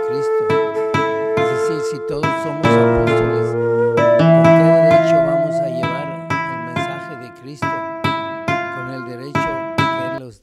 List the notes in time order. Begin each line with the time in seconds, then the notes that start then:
Already playing: F4 A4
0.50 E4
0.74 A4
0.94 E4 A4
1.37 F4
2.23 E4
2.63 A#2 E4 A#4
3.07 F4 A4
3.54 A#4
3.97 E4 D5
4.19 E3 E5
4.44 E4
4.91 F4
5.83 E4
6.30 E4
6.76 F4
7.62 E4
8.04 E4
8.48 F4
9.35 E4
9.78 E4